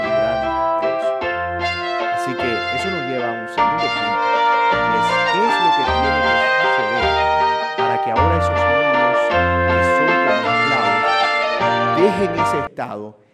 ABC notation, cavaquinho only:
X:1
M:3/4
L:1/8
Q:1/4=157
K:F
V:1 name="Cavaquinho"
[EGce]2 [EGce]2 [EGce] [Gce] | [FAcf]2 [FAcf]2 [FAcf]2 | [FAcf]2 [FAcf]2 [FAcf]2 | [K:Bb] [DBdf]2 [DBdf]2 [DBdf]2 |
[DBdf]2 [DBdf]2 [DBdf]2 | [GBeg]2 [GBeg] [Beg] [GBeg]2 | [GBeg]2 [GBeg] [Beg] [GBeg]2 | [DBdf]2 [DBdf]2 [DBdf] [Bdf] |
[FAcf]2 [FAcf]2 [FAcf] [Acf] | [Ddf]2 [DBdf] [Bdf] [Ddf]2 | [DBdf]2 [DBdf]2 [DBdf]2 |]